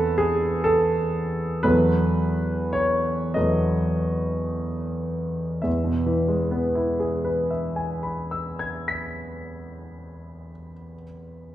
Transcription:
Already playing: E2 E3 A3 C4 A4 B4
0.18 G#4
0.64 A4
1.63 E2 F#3 A3 B3 B4
2.73 C#5
3.34 E2 F#3 A3 B3 D#5
5.62 E2 E5
5.84 B2
6.06 E3
6.28 G#3
6.51 B3
6.75 E4
7.00 G#4
7.25 B4
7.51 E5
7.76 G#5
8.03 B5
8.31 E6
8.59 G#6
8.88 B6

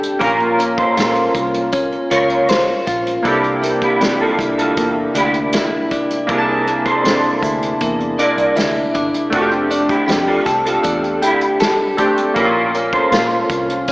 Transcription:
Already playing: C4 D4 G4 A4
0.03 closed hi-hat
0.19 A#1 A#3 C#4 F4 A#4, kick, closed hi-hat
0.24 A#4
0.40 closed hi-hat
0.59 C#4, closed hi-hat
0.78 A4 C5, kick, closed hi-hat
0.97 A#2 F4, snare, closed hi-hat
1.15 closed hi-hat
1.35 C2, kick, closed hi-hat
1.54 closed hi-hat
1.72 C#4, kick, closed hi-hat
1.92 closed hi-hat
2.11 C#2 F4 A#4 C#5, closed hi-hat
2.30 closed hi-hat
2.49 C5, snare, closed hi-hat
2.87 A#1 F4, kick, closed hi-hat
3.07 closed hi-hat
3.23 C2 C3 A#3 D4 E4 A4, kick, closed hi-hat
3.28 G4
3.44 closed hi-hat
3.63 A#3, closed hi-hat
3.82 E4 G4, kick, closed hi-hat
4.01 C3 D4, snare, closed hi-hat
4.21 F4 A4
4.39 C2 E4, kick, closed hi-hat
4.58 F4 A4, closed hi-hat
4.77 E2 A#3, kick, closed hi-hat
5.15 D2 D4 E4 G4, closed hi-hat
5.34 closed hi-hat
5.53 E4, snare, closed hi-hat
5.91 D4, kick, closed hi-hat
6.10 closed hi-hat
6.27 C2 C3 A#3 D4 E4 G4 A#4, kick, closed hi-hat
6.32 G#4
6.38 A5
6.67 A#3, closed hi-hat
6.86 A4 C5, kick, closed hi-hat
7.04 C3 D4, snare, closed hi-hat
7.24 closed hi-hat
7.43 D2 E4, kick, closed hi-hat
7.63 closed hi-hat
7.80 E2 A#3, kick, closed hi-hat
7.99 E2, closed hi-hat
8.19 D4 A#4 D5, closed hi-hat
8.37 C2, closed hi-hat
8.56 D2 E4, snare, closed hi-hat
8.76 closed hi-hat
8.95 G1 D4, kick, closed hi-hat
9.14 closed hi-hat
9.30 F1 A3 C4 D4 F4 A4, kick, closed hi-hat
9.35 F#4
9.42 G4
9.51 closed hi-hat
9.71 D4, closed hi-hat
9.89 E4 G4, kick, closed hi-hat
10.08 F2 G4, snare, closed hi-hat
10.28 F4 A4
10.46 C2 A4, kick, snare, closed hi-hat
10.66 F4 A4, closed hi-hat
10.83 E2 D4, kick, closed hi-hat
11.04 closed hi-hat
11.22 D2 E4 G4, closed hi-hat
11.41 closed hi-hat
11.60 A4, snare, closed hi-hat
11.97 A3 C4 D4 G4, kick, closed hi-hat
12.18 closed hi-hat
12.34 A#1 A#3 C#4 F4 A#4, kick, closed hi-hat
12.39 E4
12.45 F4
12.74 C#4, closed hi-hat
12.93 A4 C5, kick, closed hi-hat
13.12 A#2 F4, snare, closed hi-hat
13.30 closed hi-hat
13.50 C2, kick, closed hi-hat
13.70 closed hi-hat
13.88 closed hi-hat

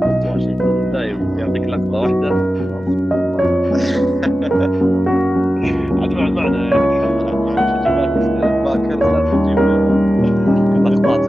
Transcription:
0.02 B1 D#5
0.34 F#3 B3 D#4
0.60 F#3 B3 D#4 B4
0.92 F#3 B3 D#4
1.20 F#2
1.47 F#3 B3 D#4
1.76 F#3 B3 D#4
2.03 F#3 B3 D#4 F#4
2.30 F#2 A#4
2.60 F#3 C#4
2.87 F#3 C#4
3.11 F#3 C#4 D#5
3.39 F2 C#5
3.70 G#3 B3 C#4
3.95 G#3 B3 C#4 B4
4.25 G#3 B3 C#4
4.51 F#2 A#4
4.81 F#3 A#3 C#4
5.06 F#3 A#3 C#4 F#4
5.35 F#3 A#3 C#4
5.63 C#2
5.90 F#3 A#3 C#4
6.19 F#3 A#3 C#4
6.44 F#3 A#3 C#4 A#4
6.72 C#2 C#5
7.03 G#3 A#3 E4
7.32 G#3 A#3 E4
7.57 G#3 A#3 E4 F#5
7.85 C#2 E5
8.15 G#3 A#3 E4
8.43 G#3 A#3 E4 D#5
8.74 G#3 A#3 E4
9.01 D#2 C#5
9.32 G3 C#4 D#4
9.57 G3 C#4 D#4 A#4
9.89 G3 C#4 D#4
10.18 A#2
10.46 G3 C#4 D#4
10.76 G3 C#4 D#4
11.04 G3 C#4 D#4 C#5

